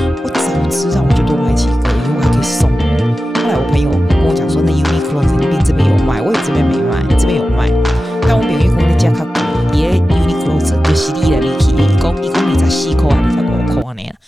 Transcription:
Already playing: analog synth bass D#1, synth keys F3 C4 D#4 G4, string machine C5 F5 G5 D#6
0.17 closed hi-hat
0.35 synth keys F3 C4 D#4 G4, clean electric guitar C4 F4 A#4, clap, closed hi-hat
0.54 analog synth bass D#2, closed hi-hat
0.73 closed hi-hat
0.92 analog synth bass C2, closed hi-hat
1.09 analog synth bass A#1, synth keys F3 A#3 D4 A4, string machine A#3 A5 D6, clean electric guitar A#3 D4 A4, kick, closed hi-hat
1.30 closed hi-hat
1.48 analog synth bass A#1
1.68 closed hi-hat
1.86 clap, closed hi-hat
2.05 closed hi-hat
2.21 analog synth bass A#2, synth keys F3 A#3 D4 A4, muted clean electric guitar stroke, kick, clap, closed hi-hat
2.42 clean electric guitar A#3 D4 A4, closed hi-hat
2.60 analog synth bass A#2, kick, closed hi-hat
2.79 analog synth bass D2, clean electric guitar A#3 D4 A4, closed hi-hat
2.98 analog synth bass A#2, closed hi-hat
3.18 closed hi-hat
3.34 synth keys F3 A#3 D4 A4, clean electric guitar A#3 D4 A4, clap, closed hi-hat
3.54 analog synth bass A#1, closed hi-hat
3.73 kick, closed hi-hat
3.92 analog synth bass F2, closed hi-hat
4.09 analog synth bass D#2, synth keys F3 C4 D#4 G4, clean electric guitar C4 F4 G4, string machine C5 F5 G5 D#6, kick, closed hi-hat
4.30 closed hi-hat
4.48 analog synth bass D#2
4.68 closed hi-hat
4.86 clap, closed hi-hat
5.05 closed hi-hat
5.22 analog synth bass D#1, synth keys F3 C4 D#4 G4, muted clean electric guitar stroke, kick, closed hi-hat
5.41 clean electric guitar C4 F4 G4, closed hi-hat
5.60 analog synth bass D#1, kick, closed hi-hat
5.79 analog synth bass G2, clean electric guitar C4 F4 A4, closed hi-hat
5.98 analog synth bass D#1, closed hi-hat
6.17 closed hi-hat
6.35 synth keys F3 C4 D#4 G4, clean electric guitar C4 F4 G4, clap, closed hi-hat
6.55 analog synth bass D#2, closed hi-hat
6.74 closed hi-hat
6.92 analog synth bass C2, closed hi-hat
7.09 analog synth bass A#1, synth keys F3 A#3 D4 A4, clean electric guitar A#3 D4 A4, string machine A#3 A5 D6, kick, closed hi-hat
7.30 closed hi-hat
7.49 analog synth bass A#1
7.68 closed hi-hat
7.86 clap, closed hi-hat
8.05 closed hi-hat
8.21 analog synth bass A#2, synth keys F3 A#3 D4 A4, muted clean electric guitar stroke, kick, clap, closed hi-hat
8.41 clean electric guitar A#3 D4 A4, closed hi-hat
8.60 analog synth bass A#2, kick, closed hi-hat
8.79 analog synth bass D2, clean electric guitar A#3 D4 F4, closed hi-hat
8.98 analog synth bass A#2, closed hi-hat
9.18 closed hi-hat
9.35 synth keys F3 A#3 D4 A4, clean electric guitar A#3 D4 A4, clap, closed hi-hat
9.55 analog synth bass A#1, closed hi-hat
9.73 kick, closed hi-hat
9.92 analog synth bass F2, closed hi-hat
10.09 analog synth bass D#2, synth keys F3 C4 D#4 G4, clean electric guitar C4 F4 G4, string machine C5 F5 G5 D#6, kick, closed hi-hat
10.30 closed hi-hat
10.48 analog synth bass D#2
10.67 closed hi-hat
10.86 clap, closed hi-hat
11.05 closed hi-hat
11.22 analog synth bass D#1, synth keys F3 C4 D#4 G4, muted clean electric guitar stroke, kick, closed hi-hat
11.41 clean electric guitar C4 F4 G4, closed hi-hat
11.60 analog synth bass D#1, kick, closed hi-hat
11.78 analog synth bass G2, clean electric guitar C4 F4 G4, closed hi-hat
11.98 analog synth bass D#1, closed hi-hat
12.17 closed hi-hat
12.35 synth keys F3 C4 D#4 G4, clean electric guitar C4 F4 G4, clap, closed hi-hat
12.55 analog synth bass D#2, closed hi-hat
12.73 closed hi-hat
12.92 analog synth bass C2, closed hi-hat
13.09 analog synth bass A#1, synth keys F3 A#3 D4 A4, clean electric guitar A#3 D4 A4, string machine A#3 A5 D6, kick, closed hi-hat
13.30 closed hi-hat
13.48 analog synth bass A#1
13.68 closed hi-hat

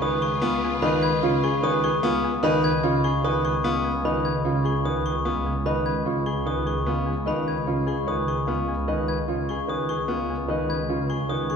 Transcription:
Already playing: double bass section C#2, string section F4 B4, harp G#4 B4 D#5 F5 C#6
0.01 grand piano D#3 B4, harp C#5, glockenspiel D#6
0.22 harp G#4, glockenspiel C#6
0.42 grand piano B3 F4, harp F5, glockenspiel D#6
0.64 harp G#5
0.82 grand piano D#3 B4, harp D#5, glockenspiel B5
1.03 harp B4, glockenspiel G#6
1.22 grand piano C#3 F4, harp C#5
1.44 harp G#4, glockenspiel C#6
1.63 grand piano D#3 B4, harp C#5, glockenspiel D#6
1.84 harp G#4, glockenspiel C#6
2.03 grand piano B3 F4, harp F5, glockenspiel D#6
2.24 harp G#5
2.43 grand piano D#3 B4, harp D#5, glockenspiel B5
2.64 harp B4, glockenspiel G#6
2.83 grand piano C#3 F4, harp C#5
3.04 harp G#4, glockenspiel C#6
3.24 grand piano D#3 B4, harp C#5, glockenspiel D#6
3.44 harp G#4, glockenspiel C#6
3.64 grand piano B3 F4, harp F5, glockenspiel D#6
3.84 harp G#5
4.05 grand piano D#3 B4, harp D#5, glockenspiel B5
4.25 harp B4, glockenspiel G#6
4.44 grand piano C#3 F4, harp C#5
4.64 harp G#4, glockenspiel C#6
4.85 grand piano D#3 B4, harp C#5, glockenspiel D#6
5.05 harp G#4, glockenspiel C#6
5.25 grand piano B3 F4, harp F5, glockenspiel D#6
5.46 harp G#5
5.66 grand piano D#3 B4, harp D#5, glockenspiel B5
5.86 harp B4, glockenspiel G#6
6.05 grand piano C#3 F4, harp C#5
6.26 harp G#4, glockenspiel C#6
6.45 grand piano D#3 B4, harp C#5, glockenspiel D#6
6.66 harp G#4, glockenspiel C#6
6.86 grand piano B3 F4, harp F5
7.06 harp G#5
7.26 grand piano D#3 B4, harp D#5, glockenspiel B5
7.46 harp B4, glockenspiel G#6
7.67 grand piano C#3 F4, harp C#5
7.87 harp G#4, glockenspiel C#6
8.07 grand piano D#3 B4, harp C#5, glockenspiel D#6
8.27 harp G#4, glockenspiel C#6
8.47 grand piano B3 F4, harp F5
8.68 harp G#5
8.88 grand piano D#3 B4, harp D#5
9.08 harp B4, glockenspiel G#6
9.28 grand piano C#3 F4, harp C#5
9.49 harp G#4, glockenspiel C#6
9.68 grand piano D#3 B4, harp C#5, glockenspiel D#6
9.89 harp G#4, glockenspiel C#6
10.08 grand piano B3 F4, harp F5
10.30 harp G#5
10.48 grand piano D#3 B4, harp D#5
10.69 harp B4, glockenspiel G#6
10.89 grand piano C#3 F4, harp C#5
11.09 harp G#4, glockenspiel C#6
11.29 grand piano D#3 B4, harp C#5, glockenspiel D#6
11.50 harp G#4, glockenspiel C#6

